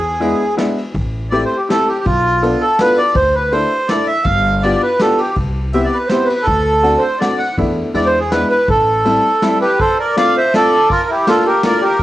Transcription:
Already playing: E2 G#4
0.20 G#3 B3 D4 E4, ride
0.57 G#3 B3 D4 E4, snare, ride
0.78 ride
0.94 A1, kick, ride
1.31 A3 C4 E4 G4 D5, ride
1.45 C5
1.56 G4
1.69 A3 C4 E4 G4 A4, snare, ride
1.88 G4, ride
1.99 G4
2.06 B1 F4, kick, ride
2.43 B3 D4 F4 A4, ride
2.60 A4
2.79 B3 D4 F4 A4 B4, snare, ride
2.97 D5, ride
3.15 D2 C5, kick, ride
3.35 B4
3.51 A3 D4 E4 A4 C5, ride
3.88 A3 D4 E4 A4 D5, snare, ride
4.06 E5, ride
4.24 G1 F5, kick, ride
4.62 B3 D4 F4 G4 D5, ride
4.83 B4
4.99 B3 D4 F4 G4 A4, snare, ride
5.18 G4, ride
5.35 C2, kick, ride
5.73 B3 C4 E4 G4 E5, ride
5.85 D5
5.94 B4
6.07 C5, snare, ride
6.11 B3 C4 E4 G4
6.25 B4
6.30 ride
6.43 A4, ride
6.47 D2, kick
6.83 A3 C4 D4 F#4, ride
6.98 C5
7.19 A3 C4 D4 F#4 D5, snare, ride
7.38 F#5, ride
7.57 E2 A3 B3 D4 E4, kick, ride
7.94 E2 G#3 B3 D4 E4 D5, ride
8.06 C5
8.19 G#4
8.31 G#3 B3 D4 E4 B4, snare, ride
8.50 B4, ride
8.68 A1 A4, kick, ride
9.05 G3 A3 C4 E4, ride
9.42 G3 A3 C4 E4, snare, ride
9.61 G4 B4, ride
9.80 A4 C5, kick, ride
9.99 A#4 D5
10.16 A3 C4 D4 F4 D5 F5, snare, ride
10.37 C5 E5
10.54 A3 C4 D4 F4 A4 D5, snare, ride
10.90 F4 A#4, kick, ride
11.09 E4 G4
11.27 A3 A#3 D4 F4 A4, snare, ride
11.46 G4 A#4
11.63 A3 A#3 D4 F4 A#4 D5, snare, ride
11.82 G4 A#4
11.99 ride

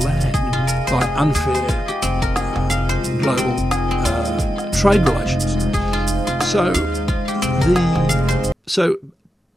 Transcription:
Already playing: F1 C4 F4 G#4 D#5
0.01 shaker
0.20 shaker
0.34 F1 G#4, kick, shaker
0.53 F4
0.67 A#4, shaker
0.87 F1 C5, shaker
1.01 G#4, snare, shaker
1.35 D#2 G#4, shaker
1.55 C5, shaker
1.68 G#3 D#4 F4 C5, kick, shaker
1.88 G4, shaker
2.02 F1 C4, shaker
2.22 A#4, kick, shaker
2.36 G#4, snare, shaker
2.56 F1, snare
2.70 F5, shaker
2.89 C5, shaker
3.04 F1, shaker
3.23 A#4
3.38 C4, shaker
3.57 F1, shaker
3.71 G#4, snare, shaker
3.91 C4
4.05 D#2 F4, shaker
4.25 shaker
4.39 kick, shaker
4.58 snare, shaker
4.72 F1, shaker
4.92 F4, shaker
5.06 F4, snare, shaker
5.26 F1
5.40 shaker
5.60 shaker
5.73 F1 G#4, kick, shaker
5.93 F4
6.08 shaker
6.27 F1 F4, shaker
6.41 F4, snare, shaker
6.74 D#2 F5, shaker
6.95 shaker
7.08 F4 G5, kick, shaker
7.28 G4, shaker
7.42 F1 C4, shaker
7.61 A#4, kick, shaker
7.76 G#4, snare, shaker
7.95 F1, snare
8.09 F5, shaker
8.28 C5, shaker
8.43 F1, shaker

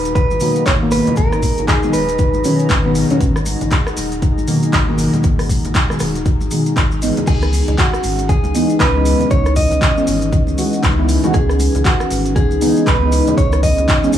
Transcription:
Already playing: D#1 A#2 B2 D#3 F#3 D#4 F#4 G#4 B4 A#5
0.05 closed hi-hat, maracas
0.15 B4, kick, closed hi-hat, maracas
0.31 G#1, high conga, maracas
0.40 B2 D#3 F#3 A#3, open hi-hat, low conga, maracas
0.55 closed hi-hat, maracas
0.65 G#1 C#5, kick, clap, closed hi-hat, high conga, maracas
0.81 B2 D#3 F#3 A#3
0.91 B4, open hi-hat, maracas
1.07 closed hi-hat, high conga, low conga, maracas
1.16 G#1 A#4, kick, closed hi-hat, maracas
1.32 cross-stick, maracas
1.42 kick, open hi-hat, high conga, maracas
1.58 G#1, closed hi-hat, low conga, maracas
1.68 G#4, kick, clap, closed hi-hat, maracas
1.83 B2 D#3 F#3 G#3, maracas
1.93 D#1 B4, open hi-hat, high conga, maracas
2.09 closed hi-hat, maracas
2.18 kick, closed hi-hat, maracas
2.34 G#1, high conga, maracas
2.44 B2 D#3 F#3 C#4, open hi-hat, maracas
2.59 closed hi-hat, maracas
2.69 G#1, kick, clap, closed hi-hat, high conga, maracas
2.85 B2 D#3 F#3 B3
2.95 open hi-hat, maracas
3.10 B2 D#3 F#3 C#4, closed hi-hat, high conga, low conga, maracas
3.21 G#1, kick, closed hi-hat, maracas
3.36 cross-stick, maracas
3.46 open hi-hat, high conga, maracas
3.61 G#1, closed hi-hat, low conga, maracas
3.71 kick, clap, closed hi-hat, maracas
3.87 cross-stick, maracas
3.97 D#1, open hi-hat, high conga, maracas
4.12 closed hi-hat, maracas
4.22 kick, closed hi-hat, maracas
4.38 G#1, high conga, maracas
4.48 B2 D#3 F#3 A#3, open hi-hat, low conga, maracas
4.63 closed hi-hat, maracas
4.73 G#1, kick, clap, closed hi-hat, high conga, maracas
4.88 B2 D#3 F#3 A#3
4.98 open hi-hat, maracas
5.13 closed hi-hat, high conga, low conga, maracas
5.23 G#1, kick, closed hi-hat, maracas
5.39 cross-stick, open hi-hat, maracas
5.49 kick, open hi-hat, high conga, maracas
5.65 G#1, closed hi-hat, low conga, maracas
5.74 kick, clap, closed hi-hat, maracas
5.90 B2 D#3 F#3 G#3, cross-stick, maracas
5.99 D#1, cross-stick, open hi-hat, high conga, maracas
6.15 closed hi-hat, maracas
6.26 kick, closed hi-hat, maracas
6.41 G#1, high conga, maracas
6.51 B2 D#3 F#3 G#3, open hi-hat, maracas
6.66 closed hi-hat, maracas
6.77 G#1, kick, clap, closed hi-hat, high conga, maracas
6.91 maracas
7.02 E3 G#3 B3 D#4, open hi-hat, maracas
7.17 closed hi-hat, high conga, low conga, maracas
7.27 C#2 E3 C#4 D#4 G#4 B4, kick, closed hi-hat, crash, maracas
7.42 cross-stick, maracas
7.53 open hi-hat, high conga, maracas
7.68 C#2, closed hi-hat, low conga, maracas
7.78 F#4, kick, clap, closed hi-hat, maracas
7.93 cross-stick, maracas
8.03 G#1, open hi-hat, high conga, maracas
8.19 closed hi-hat, maracas
8.29 G#4, kick, closed hi-hat, maracas
8.44 C#2, high conga, maracas
8.54 E3 G#3 B3 D#4, open hi-hat, low conga, maracas
8.70 closed hi-hat, maracas
8.80 C#2 B4, kick, clap, closed hi-hat, high conga, maracas
8.95 E3 G#3 B3 D#4
9.05 open hi-hat, maracas
9.20 closed hi-hat, high conga, low conga, maracas
9.31 C#2 C#5, kick, closed hi-hat, maracas
9.46 cross-stick, maracas
9.56 D#5, kick, open hi-hat, high conga, maracas
9.71 C#2, closed hi-hat, low conga, maracas
9.82 kick, clap, closed hi-hat, maracas
9.97 E3 G#3 B3 C#4, maracas
10.07 G#1, open hi-hat, high conga, maracas
10.21 closed hi-hat, maracas
10.33 kick, closed hi-hat, maracas
10.47 C#2, high conga, maracas
10.58 E3 G#3 B3 F#4, open hi-hat, maracas
10.73 closed hi-hat, maracas
10.83 C#2, kick, clap, closed hi-hat, high conga, maracas
10.98 E3 G#3 B3 E4
11.09 open hi-hat, maracas
11.24 E3 G#3 B3 F#4, closed hi-hat, high conga, low conga, maracas
11.34 C#2 G#4, kick, closed hi-hat, maracas
11.49 cross-stick, maracas
11.59 open hi-hat, high conga, maracas
11.75 C#2, closed hi-hat, low conga, maracas
11.85 F#4, kick, clap, closed hi-hat, maracas
12.00 cross-stick, maracas
12.11 G#1, open hi-hat, high conga, maracas
12.25 closed hi-hat, maracas
12.36 G#4, kick, closed hi-hat, maracas
12.51 C#2, high conga, maracas
12.61 E3 G#3 B3 D#4, open hi-hat, low conga, maracas
12.77 closed hi-hat, maracas
12.87 C#2 B4, kick, clap, closed hi-hat, high conga, maracas
13.02 E3 G#3 B3 D#4
13.12 open hi-hat, maracas
13.27 closed hi-hat, high conga, low conga, maracas
13.38 C#2 C#5, kick, closed hi-hat, maracas
13.52 cross-stick, maracas
13.63 D#5, kick, open hi-hat, high conga, maracas
13.78 C#2, closed hi-hat, low conga, maracas
13.88 kick, clap, closed hi-hat, maracas
14.03 E3 G#3 B3 C#4, maracas
14.13 G#1, open hi-hat, high conga, maracas

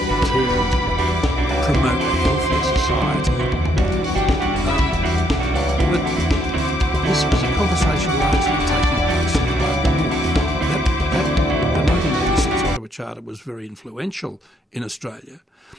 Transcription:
Already playing: E3 G3 D4 E4 F#4 B4 F#5 B5 D6
0.09 G1 G3 D4 F#4
0.22 muted clean electric guitar stroke, kick, snare, closed hi-hat
0.35 G3 D4 G4
0.47 E1 G3 D4 F#4, open hi-hat
0.60 muted clean electric guitar stroke
0.71 muted clean electric guitar stroke, kick, closed hi-hat
0.86 E1, muted clean electric guitar stroke
0.98 E2 G3 D4 F#4, open hi-hat
1.12 muted clean electric guitar stroke
1.23 B1, muted clean electric guitar stroke, kick, snare, closed hi-hat
1.37 G3 D4 F#4, snare
1.49 C#2 G3 D4 F#4, open hi-hat
1.61 muted clean electric guitar stroke
1.73 D2 E3 C4 D4 E4 F#4 C5 F#5 C6, kick, closed hi-hat
1.82 F#4
1.99 C4 E4 A4, open hi-hat
2.12 E2 C4 E4 F#4
2.25 muted clean electric guitar stroke, kick, snare, closed hi-hat
2.38 muted clean electric guitar stroke
2.50 D2 C4 E4 F#4, open hi-hat
2.63 muted clean electric guitar stroke
2.76 muted clean electric guitar stroke, kick, snare
2.89 D2 C4 E4 F#4
3.01 D3 C4 E4 F#4, high tom
3.14 muted clean electric guitar stroke, high tom
3.27 B2, muted clean electric guitar stroke, kick, mid tom
3.40 C4 E4 F#4
3.52 D#2, muted clean electric guitar stroke, floor tom
3.65 muted clean electric guitar stroke, floor tom
3.76 E1 E3 G3 B3 D4 E4 F#4 F#5 D6, kick, closed hi-hat
3.92 closed hi-hat
4.02 F#4 F#5, muted clean electric guitar stroke, open hi-hat
4.15 G1 G3 D4 F#4 G4 G5, closed hi-hat
4.28 muted clean electric guitar stroke, kick, snare
4.40 G3 D4 F#4 G4 F#5, closed hi-hat
4.53 E1 G3 D4 F#4, open hi-hat
4.66 E4 E5, muted clean electric guitar stroke, closed hi-hat
4.78 muted clean electric guitar stroke, kick, closed hi-hat
4.91 E1, muted clean electric guitar stroke, closed hi-hat
5.03 E2 G3 D4 F#4, open hi-hat
5.16 muted clean electric guitar stroke, closed hi-hat
5.28 B1, muted clean electric guitar stroke, kick, snare
5.40 G3 D4 F#4, snare, closed hi-hat
5.53 C#2 G3 D4 F#4, open hi-hat
5.66 muted clean electric guitar stroke, closed hi-hat
5.78 D2 E3 A3 C4 D4 E4 F4 F#4 C5, kick, closed hi-hat
5.88 F#4
5.94 closed hi-hat
6.04 C4 E4 A4, open hi-hat
6.16 E2 C4 E4 F#4, closed hi-hat
6.28 muted clean electric guitar stroke, kick, snare
6.41 muted clean electric guitar stroke, closed hi-hat
6.54 D2 C4 E4 F#4
6.58 open hi-hat
6.68 muted clean electric guitar stroke, closed hi-hat
6.80 muted clean electric guitar stroke, kick, closed hi-hat
6.91 D2, muted clean electric guitar stroke, closed hi-hat
7.03 D3 C4 E4 F#4
7.08 open hi-hat
7.16 C4 E4 F#4
7.21 closed hi-hat
7.30 B2, muted clean electric guitar stroke, kick, snare
7.43 C4 E4 F#4, closed hi-hat
7.56 D#2, muted clean electric guitar stroke, open hi-hat
7.69 muted clean electric guitar stroke, closed hi-hat
7.80 E1 E3 G3 B3 D4 F#4, kick, closed hi-hat
7.84 G3
7.96 closed hi-hat
8.07 F#4 F#5, muted clean electric guitar stroke, open hi-hat
8.19 G1 G3 D4 F#4 G4 G5, closed hi-hat
8.33 muted clean electric guitar stroke, kick, snare
8.46 G3 D4 F#4 G4 F#5, closed hi-hat
8.58 E1 G3 D4 F#4, open hi-hat
8.69 D4 D5, muted clean electric guitar stroke, closed hi-hat
8.83 muted clean electric guitar stroke, kick, closed hi-hat
8.96 E1, muted clean electric guitar stroke, closed hi-hat
9.08 E2 G3 D4 F#4, open hi-hat
9.22 muted clean electric guitar stroke, closed hi-hat
9.34 B1, muted clean electric guitar stroke, kick, snare
9.47 G3 D4 F#4, snare, closed hi-hat
9.59 C#2 G3 D4 F#4, open hi-hat
9.73 muted clean electric guitar stroke, closed hi-hat
9.84 D2 E3 A3 C4 D4 E4 F#4 C5, kick, closed hi-hat
9.98 closed hi-hat
10.11 C4 E4 A4, open hi-hat
10.23 E2 C4 E4 F#4, closed hi-hat
10.35 D2, muted clean electric guitar stroke, kick, snare
10.48 muted clean electric guitar stroke, closed hi-hat
10.61 D2 C4 E4 F#4, open hi-hat
10.73 muted clean electric guitar stroke, closed hi-hat
10.86 muted clean electric guitar stroke, kick, closed hi-hat
11.00 D2, muted clean electric guitar stroke, closed hi-hat
11.11 D3 E3 A3 C4 D4 E4 F#4, open hi-hat
11.25 C4 E4 F#4, closed hi-hat
11.36 D2 E4 D5, muted clean electric guitar stroke, kick, high tom
11.50 A3 C4 E4 F#4, mid tom
11.63 D#2 C5, muted clean electric guitar stroke, mid tom
11.75 C4 A4, muted clean electric guitar stroke, floor tom
11.86 E1 E3 G3 B3 D4 F#4 F#5, kick, crash
12.01 closed hi-hat
12.12 F#4 F#5, muted clean electric guitar stroke, open hi-hat
12.24 G1 G3 D4 F#4 G4 G5, closed hi-hat
12.38 muted clean electric guitar stroke, kick, snare
12.51 G3 D4 F#4 G4 F#5, closed hi-hat
12.63 E1 G3 D4 F#4, open hi-hat

